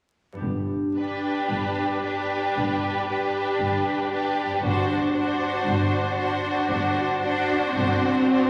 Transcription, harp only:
0.33 4.23 G2 soft
0.33 4.25 B3 soft
0.33 4.26 D4 soft
0.38 4.28 G4 soft
4.45 8.35 G2 soft
4.50 8.40 C4 soft
4.55 8.45 D4 soft
4.59 8.49 F#4 soft

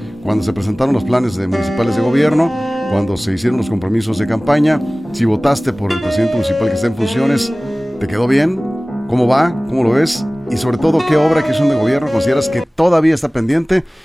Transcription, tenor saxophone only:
1.53 1.87 G3 medium
1.86 2.07 C4 medium
2.06 2.29 A#3 medium
2.31 2.39 B3 medium
2.38 3.02 C4 medium
5.90 5.95 F4 medium
6.02 6.38 D#4 medium
6.36 6.86 C#4 loud
7.00 7.54 A#3 medium
7.53 7.94 G#3 medium
10.99 11.13 F#4 medium
11.11 11.44 E4 medium
11.43 11.94 D#4 loud
12.06 12.59 C#4 medium
12.58 12.64 B3 medium

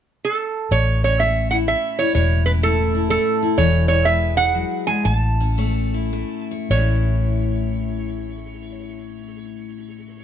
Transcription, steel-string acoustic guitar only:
0.71 2.14 A2 medium
1.04 2.13 C#4 soft
1.19 1.66 A3 medium
1.19 2.13 C#5 medium
1.51 1.99 E4 medium
1.67 2.13 A3 medium
2.00 2.63 E4 medium
2.15 3.58 A2 medium
2.47 3.57 C#4 medium
2.63 3.10 A3 medium
2.63 2.94 E4 medium
2.95 3.42 E4 medium
3.11 3.56 A3 medium
3.43 3.91 E4 medium
3.58 4.54 E3 medium
3.91 5.40 E4 medium
4.06 4.87 G#3 medium
4.06 5.04 B4 medium
4.38 5.04 G#4 medium
4.55 4.88 F#3 medium
4.88 5.06 G#3 medium
5.06 6.70 A2 medium
5.40 6.69 C#4 medium
5.58 6.12 A3 medium
5.58 6.50 C#5 medium
5.94 6.76 E4 medium
6.13 6.68 A3 medium
6.51 6.69 C#5 medium
6.71 10.24 A2 medium
6.71 10.24 A3 medium
6.71 10.24 C#4 soft
6.77 10.24 E4 soft
6.77 10.24 C#5 medium

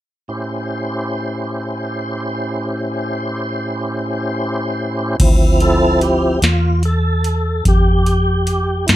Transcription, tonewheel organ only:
0.28 5.16 A2 soft
0.28 5.16 C#4 medium
0.28 5.16 E4 medium
0.28 5.16 G4 medium
0.28 5.17 C5 soft
5.20 6.39 F3 medium
5.20 6.39 C4 soft
5.20 6.39 E4 medium
5.62 6.01 A4 medium
6.02 6.42 G4 medium
6.43 6.83 F4 medium
6.85 7.64 A4 medium
7.68 8.86 G4 medium
8.87 8.91 E4 medium

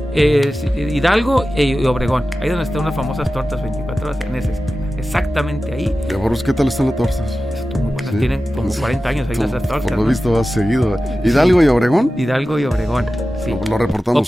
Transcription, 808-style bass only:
0.00 0.16 A#1 loud
0.19 0.56 A#2 loud
0.55 0.66 C#2 loud
0.67 1.35 A#1 loud
1.37 2.05 G#1 loud
2.08 3.22 G#1 loud
3.26 3.94 G#1 loud
3.97 4.43 G#1 loud
4.45 4.67 C2 loud
4.68 5.14 G#1 loud
5.15 5.83 C#2 loud
5.86 7.00 C#2 loud
7.04 7.72 C#2 loud
7.75 8.12 C#3 loud
8.10 8.22 F2 loud
8.22 8.90 C#2 loud
8.93 9.61 G#1 loud
9.64 10.78 G#1 loud
10.82 11.50 G#1 loud
11.53 11.76 G#1 loud
12.71 13.85 A#1 loud
13.90 13.93 A#2 loud

